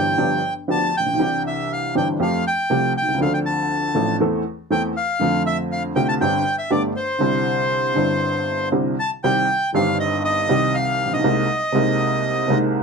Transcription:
Already playing: upright piano G1 G2 E3 G3 C4 G4, bandoneon G5
0.18 upright piano G1 G2 F3 B3 D4 G4
0.68 upright piano D2 D3 F3 B3 D4 G4, bandoneon A5
0.97 upright piano A1, bandoneon G5
1.06 upright piano A#1
1.13 upright piano B1
1.17 upright piano C2 C3 E3 C4 D4 G4
1.47 bandoneon E5
1.73 bandoneon F5
1.95 upright piano G1 G2 E3 C4 D4 G4, bandoneon G5
2.20 upright piano F2 F3 A3 C4 G4, bandoneon F5
2.47 bandoneon G5
2.70 upright piano C2 C3 F3 A3 C4 G4
2.97 bandoneon G5
3.02 upright piano B1
3.08 upright piano C2
3.14 upright piano C#2
3.18 upright piano D2 D3 F3 C4 D4 A4, bandoneon F5
3.34 bandoneon G5
3.46 bandoneon A5
3.95 upright piano A1 A2 F3 C4 D4 A4
4.20 upright piano E2 E3 A3 C4 A4
4.71 upright piano E2 E3 A3 C4 A4, bandoneon G5
4.97 bandoneon F5
5.19 upright piano F2 D3 F3 A3 C4 F4
5.46 bandoneon E5
5.72 bandoneon F5
5.95 upright piano C2 C3 D3 A3 C4 F4, bandoneon G5
6.09 bandoneon A5
6.21 upright piano G1 G2 D3 G3 C4 G4, bandoneon G5
6.58 bandoneon E5
6.70 upright piano G1 G2 D3 A3 B3 G4, bandoneon D5
6.96 bandoneon C5
7.19 upright piano C2 C3 D3 G3 C4
7.23 upright piano E4
7.94 upright piano G1 G2 D3 G3 C4
7.98 upright piano E4
8.72 upright piano C2 C3 D3 G3 C4 E4
8.99 bandoneon A5
9.24 upright piano C2 C3 D#3 G3 C4 G4, bandoneon G5
9.73 upright piano G1 G2 D#3 G3 C4, bandoneon F5
9.77 upright piano G4
10.00 bandoneon D#5
10.25 bandoneon D#5
10.47 upright piano C2 C3 D#3 G3 C4 G4
10.75 bandoneon F5
11.05 upright piano A1
11.12 upright piano A#1, bandoneon D#5
11.19 upright piano B1
11.24 upright piano C2 C3 G#3 A#3 D#4
11.72 upright piano C2 C3 G#3 A#3
11.76 upright piano D#4
12.48 upright piano C2 C3 G#3 A#3 D#4

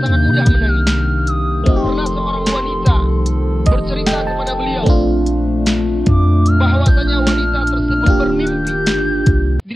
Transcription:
Already playing: analog synth pad C3 D#3 A#3, fm electric piano A#3 D4 D#4 G4, soft synth lead G6
0.06 808-style bass D#2, closed hi-hat
0.27 808-style bass C3
0.46 808-style bass C2, kick, closed hi-hat
0.68 soft synth lead F6
0.87 snare, closed hi-hat
1.27 soft synth lead D#6, closed hi-hat
1.64 808-style bass F1, analog synth pad F3 A4, fm electric piano A3 C4, kick, closed hi-hat
1.68 fm electric piano D#4 F#4, soft synth lead C6
1.76 fm electric piano G4
2.06 closed hi-hat
2.46 snare, closed hi-hat
2.86 808-style bass C2, kick, closed hi-hat
3.26 closed hi-hat
3.66 808-style bass F1, fm electric piano D#5, kick, closed hi-hat
4.06 fm electric piano G5, snare, closed hi-hat
4.27 fm electric piano A5
4.47 closed hi-hat
4.83 808-style bass A#1, analog synth pad A#2 A3 D4, fm electric piano A3 C4, kick, closed hi-hat
4.88 fm electric piano D4 F4
5.26 closed hi-hat
5.66 snare, closed hi-hat
6.06 808-style bass F2, soft synth lead D6, kick, closed hi-hat
6.46 soft synth lead F6, closed hi-hat
6.86 808-style bass A#1, soft synth lead G6, kick, closed hi-hat
7.07 soft synth lead F6
7.27 snare, closed hi-hat
7.67 closed hi-hat
7.87 soft synth lead F6
8.04 808-style bass D#1, analog synth pad D#3 G4, fm electric piano A#3 D4, kick, closed hi-hat
8.08 fm electric piano F4 G4
8.41 soft synth lead F#6
8.47 soft synth lead G6, closed hi-hat
8.67 closed hi-hat
8.86 808-style bass G1, snare, closed hi-hat
9.26 808-style bass C2, kick, closed hi-hat

